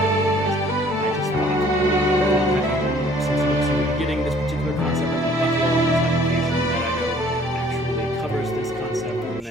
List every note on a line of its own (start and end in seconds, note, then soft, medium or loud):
0.00 1.30 G1 medium
0.00 1.29 G2 medium
0.00 1.31 G2 medium
0.00 1.19 G3 medium
0.00 1.30 G3 medium
0.00 0.48 A3 loud
0.00 1.24 D4 medium
0.00 1.30 D4 medium
0.00 0.45 A4 loud
0.00 1.30 B4 medium
0.00 1.35 B4 medium
0.00 1.30 D5 medium
0.00 0.47 A5 medium
0.00 0.47 A5 loud
0.47 0.69 G3 medium
0.47 0.69 G4 medium
0.47 0.69 G5 medium
0.69 0.91 B3 medium
0.69 0.91 B4 medium
0.69 0.91 B5 medium
0.90 1.13 A3 medium
0.90 1.11 A4 medium
0.90 1.12 A5 medium
1.12 1.33 G3 medium
1.12 1.34 G4 medium
1.12 1.33 G5 medium
1.12 1.34 G5 medium
1.16 4.74 D3 medium
1.20 4.64 G3 medium
1.25 4.69 D4 medium
1.30 2.63 F#4 loud
1.30 4.80 C5 medium
1.30 2.60 F#5 loud
1.30 2.60 F#5 medium
1.34 2.17 D2 medium
1.34 4.75 D2 medium
1.34 2.63 G3 loud
1.34 4.76 C5 medium
2.20 4.75 G3 medium
2.20 4.75 D4 medium
2.20 4.75 C5 medium
2.61 2.84 E3 medium
2.61 2.84 E4 medium
2.61 2.84 E5 medium
2.83 3.06 C3 medium
2.83 3.06 C4 medium
2.83 3.05 C5 medium
2.83 3.06 C5 medium
3.05 4.37 D3 medium
3.05 4.36 D4 loud
3.05 4.34 D5 medium
3.05 4.37 D5 medium
4.61 8.23 E3 medium
4.65 8.14 G3 medium
4.70 8.27 D4 medium
4.75 5.61 E2 medium
4.75 8.29 B4 medium
4.75 6.48 E5 loud
4.79 8.24 E1 medium
4.79 8.24 E2 medium
4.79 6.49 E3 medium
4.79 6.48 E4 loud
4.79 8.28 D5 medium
4.79 6.48 E5 medium
5.64 8.24 G3 soft
5.64 8.24 D4 soft
5.64 8.25 B4 soft
6.52 6.75 B3 medium
6.52 6.74 B4 medium
6.52 6.74 B5 medium
6.73 6.96 C4 medium
6.73 6.96 C5 medium
6.73 6.96 C6 medium
6.95 7.18 B3 medium
6.95 7.18 B4 medium
6.95 7.17 B5 medium
6.95 7.18 B5 medium
7.18 7.40 A3 medium
7.18 7.40 A4 medium
7.18 7.39 A5 medium
7.40 8.28 G3 medium
7.40 8.29 G4 medium
7.40 8.28 G5 medium
8.10 9.40 A2 soft
8.15 9.40 G3 soft
8.19 9.40 C4 soft
8.23 9.40 A4 soft
8.27 9.40 A1 medium
8.27 9.40 A2 medium
8.27 9.18 A2 soft
8.27 9.19 F#4 medium
8.27 9.21 F#4 medium
8.27 9.40 C5 medium
8.27 9.19 F#5 medium
8.27 9.21 F#5 medium
9.20 9.40 E3 soft
9.20 9.40 G3 soft
9.20 9.40 C4 soft
9.20 9.40 E4 medium
9.20 9.40 A4 soft
9.20 9.40 E5 soft
9.20 9.40 E5 medium